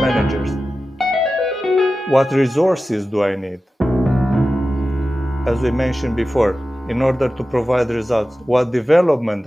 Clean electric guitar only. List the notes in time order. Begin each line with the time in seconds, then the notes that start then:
0.09 G#4
1.01 F#5
1.14 E5
1.26 C#5
1.38 B4
1.51 G#4
1.64 F#4
1.78 G#4